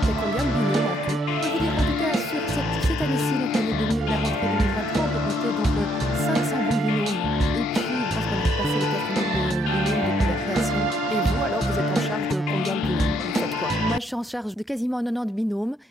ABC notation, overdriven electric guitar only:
X:1
M:4/4
L:1/16
Q:1/4=86
K:Ddor
V:1 name="Overdriven electric guitar"
[D,A,DF]2 [D,A,DF]2 [D,A,DF] [A,DF]2 [A,DF]3 [D,A,DF] [A,DF] [D,A,DF] [A,DF] [D,A,DF] [A,DF] | [D,A,DF]2 [D,A,DF]2 [D,A,DF] [A,DF]2 [A,DF]3 [D,A,DF] [A,DF] [D,A,DF] [A,DF] [D,A,DF] [A,DF] | [D,A,DF]2 [D,A,DF]2 [D,A,DF] [A,DF]2 [A,DF]3 [D,A,DF] [A,DF] [D,A,DF] [A,DF] [D,A,DF] [A,DF] | [D,A,DF]2 [D,A,DF]2 [D,A,DF] [A,DF]2 [A,DF]3 [D,A,DF] [A,DF] [D,A,DF] [A,DF] [D,A,DF] [A,DF] |
[D,A,DF]2 [D,A,DF]2 [D,A,DF] [A,DF]2 [A,DF]3 [D,A,DF] [A,DF] [D,A,DF] [A,DF] [D,A,DF] [A,DF] |]